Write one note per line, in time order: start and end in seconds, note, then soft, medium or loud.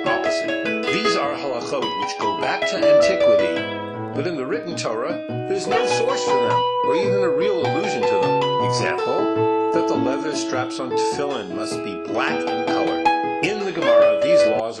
0.00 0.43 E4 medium
0.05 0.60 E2 medium
0.05 0.24 F#4 medium
0.05 0.25 C#5 medium
0.24 1.60 G#4 medium
0.24 0.44 E5 medium
0.44 1.02 E4 medium
0.48 0.65 C#5 medium
0.63 1.18 E2 medium
0.63 0.83 A3 medium
0.63 0.83 B4 loud
0.83 1.80 B3 medium
0.87 1.03 G#4 medium
1.04 1.79 E4 medium
1.04 1.35 G#4 loud
1.23 1.77 E2 medium
1.61 1.78 G#4 medium
1.81 2.35 E2 medium
1.81 2.37 G#4 medium
1.81 2.00 B5 loud
2.02 2.20 G5 medium
2.19 2.75 E4 medium
2.19 2.39 B5 medium
2.37 2.92 E2 medium
2.37 4.11 G#4 medium
2.43 2.59 G5 medium
2.62 2.79 E5 medium
2.76 3.35 E4 medium
2.82 2.99 D5 loud
2.97 3.51 E2 medium
2.97 4.14 B3 medium
3.02 3.18 E5 medium
3.20 3.37 D5 medium
3.37 4.12 E4 medium
3.37 3.56 B4 loud
3.56 3.93 G#2 medium
3.56 4.12 E4 loud
3.94 4.13 A2 medium
4.14 4.68 B2 medium
4.14 4.52 D#4 medium
4.53 4.71 D#4 medium
4.71 5.25 B2 medium
4.71 5.09 D#4 medium
5.09 6.43 D#4 medium
5.29 5.83 B2 medium
5.29 6.43 F#4 medium
5.67 6.25 B4 medium
5.71 5.89 B4 medium
5.71 5.89 G#5 loud
5.88 6.42 B2 medium
5.88 6.07 B4 medium
5.88 6.08 G#5 medium
6.08 6.26 G5 medium
6.08 6.27 B5 medium
6.26 6.43 B4 medium
6.26 6.45 G5 medium
6.26 6.47 B5 loud
6.45 6.99 B2 medium
6.45 6.82 B4 medium
6.50 7.04 B5 loud
6.83 7.01 B4 medium
7.02 7.57 B2 medium
7.02 7.40 B4 medium
7.41 7.99 B4 medium
7.61 8.15 B2 medium
7.61 8.75 F#4 medium
7.61 7.82 G5 loud
7.84 8.01 G5 medium
8.01 8.76 B4 medium
8.01 8.20 A5 loud
8.21 8.59 C#3 medium
8.21 8.40 A5 loud
8.41 10.10 B5 loud
8.59 8.78 B2 medium
8.79 9.33 A2 medium
8.79 8.98 F#4 medium
8.98 9.34 A4 medium
9.18 9.73 E4 medium
9.35 9.89 A2 medium
9.35 10.89 A4 medium
9.73 10.33 E4 medium
9.94 10.48 A2 medium
9.94 11.08 C#4 medium
10.33 11.15 E4 medium
10.53 11.06 A2 medium
10.90 11.08 A4 medium
11.12 11.65 E2 medium
11.12 11.30 F#4 medium
11.30 11.68 G#4 medium
11.50 12.06 E4 medium
11.70 12.23 E2 medium
11.70 13.22 G#4 medium
12.07 12.65 E4 medium
12.27 12.81 E2 medium
12.27 13.41 B3 medium
12.27 12.45 G5 loud
12.47 12.65 G5 medium
12.67 13.41 E4 medium
12.67 12.85 G5 loud
12.85 13.38 E2 medium
12.85 13.04 G5 loud
13.05 13.42 G#5 loud
13.23 13.40 G#4 medium
13.42 13.96 E2 medium
13.42 13.60 F#4 medium
13.60 13.98 G#4 medium
13.78 14.37 E4 medium
13.82 14.00 D5 loud
13.98 14.53 E2 medium
13.98 14.60 G#4 medium
13.98 14.20 B4 medium
14.22 14.39 D5 medium
14.37 14.60 E4 medium
14.37 14.58 B4 medium
14.54 14.60 E2 medium
14.54 14.60 B3 medium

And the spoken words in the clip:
opposite. These are halachot which go back to antiquity, but in the written Torah, there's no source for them, or even a real allusion to them. Example, that the leather straps on tefillin must be black in color. In the Gemara, these laws